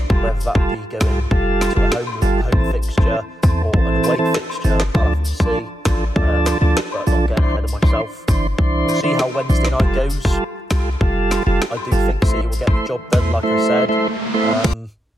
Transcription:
0.10 808-style bass F1, tonewheel organ G3 F4 A4, kick, high woodblock
0.40 cabasa
0.55 808-style bass F1, tonewheel organ G3 F4 A4, kick, high woodblock
1.00 808-style bass C2, tonewheel organ G3 F4 A4, kick, cross-stick, snare, cabasa, high woodblock
1.31 808-style bass F1, tonewheel organ G3 F4 A4, kick
1.61 snare, cabasa, high woodblock
1.76 808-style bass F1, tonewheel organ G3 F4 A4
1.92 cross-stick, snare
2.07 high woodblock
2.22 808-style bass G1, tonewheel organ G3 F4 A4, cabasa
2.52 808-style bass A1, tonewheel organ E3 C4 A4, kick, high woodblock
2.83 cabasa
2.98 808-style bass A1, tonewheel organ E3 C4 A4, kick, high woodblock
3.43 808-style bass E2, tonewheel organ E3 C4 A4, kick, cabasa, high woodblock
3.73 808-style bass A1, tonewheel organ E3 C4 A4, kick
4.04 cabasa, high woodblock
4.18 tonewheel organ E3 C4 A4
4.34 cross-stick, snare
4.50 high woodblock
4.64 808-style bass G1, tonewheel organ E3 C4 A4, cabasa
4.80 snare
4.94 808-style bass D2, tonewheel organ F3 D4 A4, kick, high woodblock
5.25 cabasa
5.40 808-style bass B1, tonewheel organ F3 D4 A4, kick, high woodblock
5.85 808-style bass A1, tonewheel organ F3 D4 A4, kick, cross-stick, snare, cabasa, high woodblock
6.15 808-style bass D2, tonewheel organ F3 D4 A4, kick
6.46 snare, cabasa, high woodblock
6.61 808-style bass D2, tonewheel organ F3 D4 A4
6.77 cross-stick, snare
6.92 high woodblock
7.07 808-style bass B1, tonewheel organ F3 D4 A4, cabasa
7.37 808-style bass C2, tonewheel organ E3 D4 C5, kick, high woodblock
7.68 cabasa
7.82 808-style bass C2, tonewheel organ E3 D4 C5, kick, high woodblock
8.28 808-style bass G1, tonewheel organ E3 D4 C5, kick, cabasa, high woodblock
8.58 808-style bass C2, tonewheel organ E3 D4 C5, kick
8.89 cabasa, high woodblock
9.04 tonewheel organ E3 D4 C5
9.19 cross-stick, snare
9.35 high woodblock
9.49 808-style bass B1, tonewheel organ E3 D4 C5, cabasa
9.65 snare
9.79 808-style bass F1, tonewheel organ G3 F4 A4, kick, high woodblock
10.10 cabasa
10.25 808-style bass F1, tonewheel organ G3 F4 A4, kick, high woodblock
10.71 808-style bass C2, tonewheel organ G3 F4 A4, kick, cross-stick, snare, cabasa, high woodblock
11.01 808-style bass F1, tonewheel organ G3 F4 A4, kick
11.31 snare, cabasa, high woodblock
11.46 808-style bass F1, tonewheel organ G3 F4 A4
11.62 cross-stick, snare
11.77 high woodblock
11.92 808-style bass G1, tonewheel organ G3 F4 A4, cabasa
12.22 808-style bass A1, tonewheel organ A3 E4 C5, kick, riser, high woodblock
12.52 cabasa
12.67 808-style bass A1, tonewheel organ A3 E4 C5, kick, high woodblock
13.13 808-style bass E2, tonewheel organ A3 E4 C5, kick, cross-stick, snare, cabasa, high woodblock
13.43 tonewheel organ A3 E4 C5
13.88 tonewheel organ A3 E4 C5
14.34 tonewheel organ A3 E4 C5
14.64 808-style bass D2, tonewheel organ A3 F4 D5, kick, closed hi-hat, crash, high woodblock

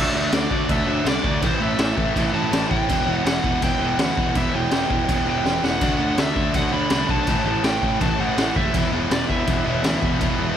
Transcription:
Already playing: distorted electric guitar D3 A3 D4 F#4, overdriven electric guitar E5
0.14 picked electric bass D2, distorted electric guitar D3 A3 D4
0.32 picked electric bass D2, distorted electric guitar D3 A3 D4, overdriven electric guitar D5, snare, crash
0.51 picked electric bass D2, distorted electric guitar D3 A3 D4, kick
0.69 picked electric bass D2, distorted electric guitar D3 A3 D4, overdriven electric guitar E5, kick, crash
0.87 picked electric bass D2, distorted electric guitar D3 A3 D4 F#4
1.05 picked electric bass C2, distorted electric guitar D3 A3 D4 F#4, overdriven electric guitar D5, snare, crash
1.24 picked electric bass D2, distorted electric guitar D3 A3 D4, kick
1.41 picked electric bass A1, distorted electric guitar A2 E3 A3 C4 E4, overdriven electric guitar C5, kick, crash
1.60 picked electric bass A1, distorted electric guitar A2 E3 A3, overdriven electric guitar E5
1.78 picked electric bass A1, distorted electric guitar A2 E3 A3, snare, crash
1.97 picked electric bass A1, distorted electric guitar A2 E3 A3, kick
2.15 picked electric bass A1, distorted electric guitar A2 E3 A3, kick, crash
2.33 picked electric bass A1, distorted electric guitar A2 E3 A3 C4 E4, overdriven electric guitar A5
2.52 picked electric bass A1, distorted electric guitar A2 E3 A3 C4 E4, snare, crash
2.69 picked electric bass A1, distorted electric guitar A2 E3 A3, overdriven electric guitar G5, kick
2.89 picked electric bass E1, distorted electric guitar E2 B2 E3 G3 B3 E4, kick, crash
3.06 picked electric bass E1, distorted electric guitar E2 B2 E3
3.12 overdriven electric guitar F#5
3.25 picked electric bass E1, distorted electric guitar E2 B2 E3, overdriven electric guitar F#5, snare, crash
3.44 picked electric bass E1, distorted electric guitar E2 B2 E3, kick
3.62 picked electric bass E1, distorted electric guitar E2 B2 E3, overdriven electric guitar G5, kick, crash
3.79 picked electric bass E1, distorted electric guitar E2 B2 E3 G3 B3 E4
3.98 picked electric bass D2, distorted electric guitar E2 B2 E3 G3 B3 E4, overdriven electric guitar F#5, snare, crash
4.17 picked electric bass E1, distorted electric guitar E2 B2 E3, kick
4.34 picked electric bass E1, distorted electric guitar E2 B2 E3 G3 B3 E4, overdriven electric guitar E5, kick, crash
4.53 picked electric bass E1, distorted electric guitar E2 B2 E3, overdriven electric guitar G5
4.71 picked electric bass E1, distorted electric guitar E2 B2 E3, snare, crash
4.90 picked electric bass E1, distorted electric guitar E2 B2 E3, kick
5.09 picked electric bass E1, distorted electric guitar E2 B2 E3, kick, crash
5.26 picked electric bass E1, distorted electric guitar E2 B2 E3 G3 B3 E4, overdriven electric guitar G5
5.45 picked electric bass E1, distorted electric guitar E2 B2 E3 G3 B3 E4, snare
5.63 picked electric bass E1, distorted electric guitar E2 B2 E3, overdriven electric guitar F#5, snare
5.81 picked electric bass D2, distorted electric guitar D3 A3 D4 F#4, kick, crash
6.00 picked electric bass D2, distorted electric guitar D3 A3 D4
6.18 picked electric bass D2, distorted electric guitar D3 A3 D4, overdriven electric guitar E5, snare, crash
6.36 picked electric bass D2, distorted electric guitar D3 A3 D4, kick
6.54 picked electric bass D2, distorted electric guitar D3 A3 D4, overdriven electric guitar F#5, kick, crash
6.72 picked electric bass D2, distorted electric guitar D3 A3 D4 F#4, overdriven electric guitar B5
6.90 picked electric bass C2, distorted electric guitar D3 A3 D4 F#4, snare, crash
7.08 picked electric bass B1, distorted electric guitar D3 A3 D4, overdriven electric guitar A5, kick
7.27 picked electric bass A1, distorted electric guitar A2 E3 A3 C4 E4, kick, crash
7.46 picked electric bass A1, distorted electric guitar A2 E3 A3
7.64 picked electric bass A1, distorted electric guitar A2 E3 A3, overdriven electric guitar G5, snare, crash
7.82 picked electric bass A1, distorted electric guitar A2 E3 A3, kick
8.01 picked electric bass A1, distorted electric guitar A2 E3 A3, overdriven electric guitar A5, kick, crash
8.19 picked electric bass A1, distorted electric guitar A2 E3 A3 C4 E4, overdriven electric guitar F#5
8.37 picked electric bass A1, distorted electric guitar A2 E3 A3 C4 E4, snare, crash
8.55 picked electric bass F#1, distorted electric guitar A2 E3 A3, overdriven electric guitar E5, kick
8.73 picked electric bass E1, distorted electric guitar E2 B2 E3 G3 B3 E4, kick, crash
8.93 picked electric bass E1, distorted electric guitar E2 B2 E3
9.10 picked electric bass E1, distorted electric guitar E2 B2 E3, overdriven electric guitar D5, snare, crash
9.29 picked electric bass E1, distorted electric guitar E2 B2 E3, overdriven electric guitar E5, kick
9.47 picked electric bass E1, distorted electric guitar E2 B2 E3, kick, crash
9.65 picked electric bass E1, distorted electric guitar E2 B2 E3 G3 B3 E4
9.83 picked electric bass D2, distorted electric guitar E2 B2 E3 G3 B3 E4, snare, crash
10.02 picked electric bass E1, distorted electric guitar E2 B2 E3, kick
10.20 picked electric bass E1, distorted electric guitar E2 B2 E3 G3 B3 E4, kick, crash
10.37 picked electric bass E1, distorted electric guitar E2 B2 E3

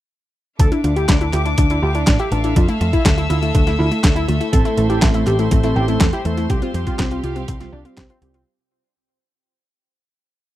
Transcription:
0.59 picked electric bass D2, synth arpeggio sound D4, string section A4 E5 F5 D6, analog synth lead A4, kick, closed hi-hat
0.72 analog synth lead D4, synth arpeggio sound E4, closed hi-hat
0.84 picked electric bass D2, analog synth lead D4, synth arpeggio sound F4, closed hi-hat
0.96 synth arpeggio sound E4, analog synth lead G4, closed hi-hat
1.09 picked electric bass D2, analog synth lead D4, synth arpeggio sound D4, kick, snare, clap, closed hi-hat
1.21 analog synth lead D4, synth arpeggio sound E4, closed hi-hat
1.33 picked electric bass D2, synth arpeggio sound F4, analog synth lead G4, clap, closed hi-hat
1.46 analog synth lead D4, synth arpeggio sound E4, closed hi-hat
1.58 picked electric bass D2, analog synth lead D4, synth arpeggio sound D4, kick, closed hi-hat
1.70 analog synth lead D4, synth arpeggio sound E4, closed hi-hat
1.82 picked electric bass D2, synth arpeggio sound F4, analog synth lead G4
1.95 analog synth lead D4, synth arpeggio sound E4, closed hi-hat
2.07 picked electric bass A1, analog synth lead D4, synth arpeggio sound D4, kick, snare, clap, closed hi-hat
2.19 synth arpeggio sound E4, analog synth lead G4, closed hi-hat
2.32 picked electric bass A1, analog synth lead D4, synth arpeggio sound F4, closed hi-hat
2.44 analog synth lead D4, synth arpeggio sound E4, closed hi-hat
2.56 picked electric bass F2, synth arpeggio sound D4, analog synth lead F4, string section E6, kick, closed hi-hat
2.68 analog synth lead A3, synth arpeggio sound E4, closed hi-hat
2.81 picked electric bass F2, analog synth lead A3, synth arpeggio sound F4, closed hi-hat
2.93 analog synth lead E4, synth arpeggio sound E4, kick, closed hi-hat
3.05 picked electric bass D2, analog synth lead A3, synth arpeggio sound D4, kick, snare, clap, closed hi-hat
3.18 analog synth lead A3, synth arpeggio sound E4, closed hi-hat
3.30 picked electric bass D2, analog synth lead E4, synth arpeggio sound F4, closed hi-hat
3.42 analog synth lead A3, synth arpeggio sound E4, closed hi-hat
3.54 picked electric bass D2, analog synth lead A3, synth arpeggio sound D4, kick, closed hi-hat
3.67 analog synth lead A3, synth arpeggio sound E4, snare, closed hi-hat
3.79 picked electric bass D2, analog synth lead E4, synth arpeggio sound F4
3.91 analog synth lead A3, synth arpeggio sound E4, closed hi-hat
4.03 picked electric bass D2, analog synth lead A3, synth arpeggio sound D4, kick, snare, clap, closed hi-hat
4.16 analog synth lead E4, synth arpeggio sound E4, closed hi-hat
4.28 picked electric bass D2, analog synth lead A3, synth arpeggio sound F4, closed hi-hat
4.40 analog synth lead A3, synth arpeggio sound E4, closed hi-hat
4.53 picked electric bass A1, analog polysynth A3 C4 E4 A4, synth arpeggio sound C4, analog synth lead A4, string section C5 C6, kick, closed hi-hat
4.65 analog synth lead A3, synth arpeggio sound E4, closed hi-hat
4.77 picked electric bass A1, analog synth lead A3, synth arpeggio sound A4, closed hi-hat
4.90 analog polysynth A3 C4 E4 A4, synth arpeggio sound E4, analog synth lead G4, closed hi-hat
5.02 picked electric bass A1, analog synth lead A3, synth arpeggio sound C4, kick, snare, clap, closed hi-hat
5.14 analog synth lead A3, synth arpeggio sound E4, closed hi-hat
5.27 picked electric bass A1, analog polysynth A3 C4 E4 G4, analog synth lead G4, synth arpeggio sound A4, clap, closed hi-hat
5.39 analog synth lead A3, synth arpeggio sound E4, closed hi-hat
5.51 picked electric bass A1, analog synth lead A3, synth arpeggio sound C4, kick, closed hi-hat
5.63 analog polysynth A3 C4 E4 A4, analog synth lead A3, synth arpeggio sound E4, closed hi-hat
5.76 picked electric bass A1, analog synth lead G4, synth arpeggio sound A4
5.88 analog polysynth A3 C4 E4 A4, analog synth lead A3, synth arpeggio sound E4, closed hi-hat
6.00 picked electric bass E2, analog synth lead A3, synth arpeggio sound C4, kick, snare, clap, closed hi-hat
6.13 synth arpeggio sound E4, analog synth lead G4, closed hi-hat
6.25 picked electric bass E2, analog polysynth A3 C4 E4 A4, analog synth lead A3, synth arpeggio sound A4, closed hi-hat
6.37 analog synth lead A3, synth arpeggio sound E4, closed hi-hat
6.49 picked electric bass C2, analog polysynth G3 C4 G4, synth arpeggio sound C4, string section G4 F5, analog synth lead G4, kick, closed hi-hat
6.62 analog synth lead C4, synth arpeggio sound F4, closed hi-hat
6.74 picked electric bass F2, analog synth lead C4, synth arpeggio sound G4, closed hi-hat
6.87 analog polysynth G3 C4 F4 G4, synth arpeggio sound F4, analog synth lead F4, kick, closed hi-hat
6.99 picked electric bass C2, synth arpeggio sound C4, analog synth lead C4, kick, snare, clap, closed hi-hat
7.11 analog synth lead C4, synth arpeggio sound F4, closed hi-hat
7.23 picked electric bass C2, analog polysynth G3 C4 F4 G4, analog synth lead F4, synth arpeggio sound G4, closed hi-hat
7.36 analog synth lead C4, synth arpeggio sound F4, closed hi-hat
7.48 picked electric bass C2, analog synth lead C4, synth arpeggio sound C4, kick, closed hi-hat
7.60 analog polysynth G3 C4 F4 G4, analog synth lead C4, synth arpeggio sound F4, snare, closed hi-hat
7.73 picked electric bass C2, analog synth lead D4, synth arpeggio sound G4
7.85 analog polysynth G3 C4 F4 G4, analog synth lead C4, synth arpeggio sound F4, closed hi-hat
7.97 picked electric bass C2, synth arpeggio sound C4, analog synth lead C4, kick, snare, clap, closed hi-hat
8.10 analog synth lead C4, synth arpeggio sound F4, closed hi-hat
8.22 picked electric bass C2, analog polysynth G3 C4 F4 G4, analog synth lead C4, synth arpeggio sound G4, closed hi-hat
8.34 analog synth lead C4, synth arpeggio sound F4, closed hi-hat

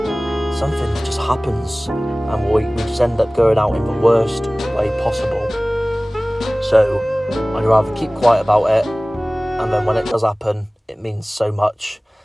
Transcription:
0.00 grand piano G#3 C4, brush sweep, snare
0.05 upright bass D2, grand piano E4, alto saxophone G#4
0.10 grand piano F4
0.71 alto saxophone G#4
0.95 snare, hi-hat pedal
1.02 alto saxophone G4
1.86 upright bass C#2, grand piano G#3 B3 D#4 F4, brush sweep
1.93 alto saxophone F4
2.77 snare, hi-hat pedal
3.38 upright bass C#2
3.67 upright bass C2, grand piano A#3 D4 D#4, brush sweep
3.72 grand piano F4, alto saxophone G4
4.59 snare, hi-hat pedal
4.65 alto saxophone C5
5.18 snare
5.49 upright bass G1, alto saxophone A#4, brush sweep, snare
6.14 alto saxophone A#4
6.40 snare, hi-hat pedal
6.45 alto saxophone C5
7.01 upright bass G1
7.28 upright bass A1, grand piano G3 C#4, brush sweep, snare
7.35 grand piano E4, alto saxophone A4
8.22 snare, hi-hat pedal
8.82 grand piano C#4 E4, snare
8.87 alto saxophone G4
9.13 upright bass E1, alto saxophone F#4, brush sweep
9.61 grand piano G4
9.85 grand piano A4
10.05 grand piano B4, snare, hi-hat pedal

